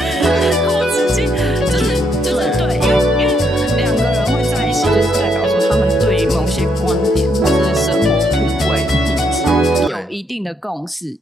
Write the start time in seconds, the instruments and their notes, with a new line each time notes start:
Already playing: picked electric bass C#2, nylon-string guitar D3 F#3 C#4, string machine E3 A3 E4 F#4, synth keys E4 F#4 A4 E5, electric slide guitar F#5
0.11 nylon-string guitar F#3 C#4 E4, shaker
0.20 picked electric bass E2, nylon-string guitar E3 G#3, string machine E3 D4 G#4, synth keys D4 F#4 G#4, electric slide guitar E5, shaker
0.24 nylon-string guitar D4 F#4, synth keys B4
0.41 shaker
0.52 kalimba D5, electric slide guitar D5, shaker
0.69 shaker
0.80 kalimba B4, electric slide guitar B4
0.97 nylon-string guitar G#3 D4 F#4, shaker
1.08 picked electric bass B1, kalimba D5, shaker
1.26 shaker
1.37 picked electric bass G#1, nylon-string guitar E3 G#3 D4 F#4, kalimba D5, shaker
1.55 shaker
1.62 electric slide guitar C#5
1.66 picked electric bass B1, kalimba B4, shaker
1.70 electric slide guitar B4
1.81 electric slide guitar A4, shaker
1.90 electric slide guitar B4
1.94 picked electric bass C#2, nylon-string guitar E3 G#3 D4 F#4, shaker
2.12 kalimba D5, shaker
2.24 nylon-string guitar E3 G#3 D4 F#4, kalimba B4, shaker
2.41 nylon-string guitar G#3 D4 F#4, shaker
2.53 picked electric bass A#1, kalimba B4, shaker
2.70 shaker
2.80 picked electric bass B1, nylon-string guitar B2 A3 D4 F#4, string machine A3 B3, synth keys D4 F#4 A4, kalimba D5, electric slide guitar D5, shaker
2.85 synth keys B4
3.00 shaker
3.27 nylon-string guitar A3 D4 F#4, kalimba B4, shaker
3.39 picked electric bass F#1, electric slide guitar C#5, shaker
3.57 shaker
3.68 picked electric bass A1, nylon-string guitar B2 A3 D4, kalimba D5, shaker
3.72 nylon-string guitar F#4
3.86 shaker
3.97 picked electric bass B1, electric slide guitar E5, shaker
4.14 shaker
4.26 picked electric bass A1, nylon-string guitar B2 A3 D4 F#4, kalimba B4, electric slide guitar F#5, shaker
4.44 shaker
4.55 nylon-string guitar B2 A3 D4 F#4, electric slide guitar F#5, shaker
4.72 nylon-string guitar A3 D4 F#4, shaker
4.83 picked electric bass F#1, nylon-string guitar F#3 B3 E4 A4, string machine F#3 A3 E4 B4 G#5, synth keys E4 G#4 A4, electric slide guitar E5, shaker
4.88 synth keys B4
5.02 shaker
5.14 kalimba C#5, electric slide guitar E5, shaker
5.31 shaker
5.42 kalimba B4, electric slide guitar C#5
5.59 nylon-string guitar B3 E4 A4, shaker
5.71 picked electric bass C#2, kalimba C#5, shaker
5.90 shaker
5.99 picked electric bass G#1, nylon-string guitar F#3 B3 E4 A4, kalimba B4, shaker
6.18 shaker
6.29 picked electric bass B1, kalimba C#5, shaker
6.47 shaker
6.56 picked electric bass C#2, nylon-string guitar F#3 B3 E4 A4, shaker
6.75 kalimba B4, shaker
6.85 nylon-string guitar F#3 B3 E4 A4, kalimba A4, shaker
7.02 nylon-string guitar B3 E4 A4, shaker
7.15 picked electric bass C#2, kalimba B4, shaker
7.34 shaker
7.42 picked electric bass D2, nylon-string guitar D3 F#3 C#4, string machine E3 C#4 F#4, synth keys E4 F#4 A4, kalimba D5, shaker
7.46 nylon-string guitar E4, synth keys C#5, electric slide guitar C#5
7.63 shaker
7.77 electric slide guitar E5
7.89 nylon-string guitar F#3 C#4 E4, kalimba C#5, shaker
8.02 picked electric bass A1, electric slide guitar D5, shaker
8.20 shaker
8.30 picked electric bass C#2, nylon-string guitar D3 F#3 C#4 E4, kalimba D5, electric slide guitar F#5, shaker
8.49 shaker
8.60 picked electric bass D2, electric slide guitar E5, shaker
8.76 shaker
8.87 picked electric bass C#2, nylon-string guitar D3 F#3 C#4 E4, kalimba C#5, electric slide guitar E5, shaker
9.06 shaker
9.16 nylon-string guitar D3 F#3 C#4 E4, electric slide guitar F#5, shaker
9.33 nylon-string guitar F#3 C#4 E4, shaker
9.44 picked electric bass E2, nylon-string guitar E3 G#3 D4, string machine E3 D4 G#4, synth keys D4 F#4 G#4, electric slide guitar G#5, shaker
9.48 nylon-string guitar F#4, synth keys B4
9.64 shaker
9.75 kalimba D5, shaker